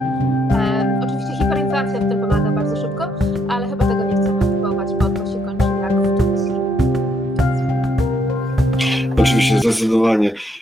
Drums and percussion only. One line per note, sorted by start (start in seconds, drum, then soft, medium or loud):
0.06 cajon slap soft
0.51 cajon bass soft
0.65 cajon slap soft
1.11 cajon slap soft
1.41 cajon bass soft
1.41 cajon slap soft
1.56 cajon slap soft
1.70 cajon slap soft
1.86 cajon slap soft
2.32 cajon bass soft
2.76 cajon slap soft
3.21 cajon bass soft
3.35 cajon slap soft
3.81 cajon bass medium
4.26 cajon slap soft
4.41 cajon bass medium
4.71 cajon slap soft
5.00 cajon bass medium
5.16 cajon slap soft
5.60 cajon bass medium
6.04 cajon slap soft
6.19 cajon bass medium
6.50 cajon slap soft
6.79 cajon bass medium
6.95 cajon slap soft
7.39 cajon bass medium
7.84 cajon slap soft
7.98 cajon bass medium
8.28 cajon slap soft
8.58 cajon bass medium
8.73 cajon slap soft
8.87 cajon slap soft
9.17 cajon bass medium
9.17 cajon slap soft